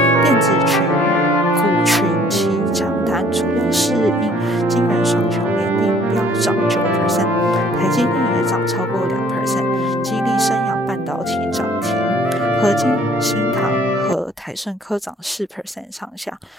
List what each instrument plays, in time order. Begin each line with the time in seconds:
Already playing: bass trombone A#2, trombone E3, trumpet C#4 C#5
0.15 trumpet A#4
0.29 bass trombone C#3, trumpet A4
0.73 trumpet G4
0.86 bass trombone D3, trombone F3, trumpet D4 F4
1.15 bass trombone D3
1.43 bass trombone F3, trumpet D4
1.72 bass trombone A#2
2.02 bass trombone A2, trombone E3, trumpet C#4
2.30 bass trombone G2, trombone G3
2.60 bass trombone F2, trombone A3, trumpet C#4
2.88 bass trombone E2
3.02 trombone A#3
3.16 bass trombone F2, trombone A3, trumpet D4
3.59 trombone E3
3.74 bass trombone A2, trombone F3
3.88 trombone C4
4.03 bass trombone A2
4.30 bass trombone A#2, trombone F3, trumpet A#3
4.60 trumpet C4
4.88 bass trombone A#2, trumpet D4
5.17 bass trombone A2
5.31 trumpet E4
5.45 bass trombone G2, trombone G3, trumpet D4
5.74 bass trombone A2
5.87 trumpet A3
6.01 bass trombone A#2, trombone G3, trumpet A#3
6.15 trumpet F4
6.29 bass trombone A2
6.56 bass trombone A#2, trombone F3, trumpet D4 D5
6.84 bass trombone G2, trumpet E4
7.13 bass trombone A2, trumpet F4 C5
7.43 bass trombone A#2
7.56 trumpet G4
7.71 bass trombone D3, trombone F3, trumpet F4 A#4
8.01 bass trombone A2
8.14 trumpet C4
8.29 bass trombone A#2, trumpet D4
8.43 trumpet A4
8.88 bass trombone C3, trombone G3, trumpet G4 C5
9.17 trombone A3
9.48 trombone G3
9.77 trombone F3
10.06 bass trombone C3, trombone G3, trumpet G4 G5
10.36 trombone A3
10.66 trombone G3
10.95 trombone E3
11.24 bass trombone F2, trombone A3, trumpet F5
11.53 bass trombone G2, trumpet C5 E5
11.81 bass trombone A2, trombone F3, trumpet D5 F5
12.11 bass trombone C3
12.26 trumpet E5
12.39 bass trombone A#2, trombone D3, trumpet D5 F5
12.68 bass trombone A2
12.83 trumpet A4
12.97 bass trombone A#2, trumpet A#4 D5
13.11 trumpet F5
13.25 bass trombone A#2
13.53 bass trombone C3, trombone G3, trumpet E5
13.95 trumpet D5
14.09 bass trombone C3, trombone G3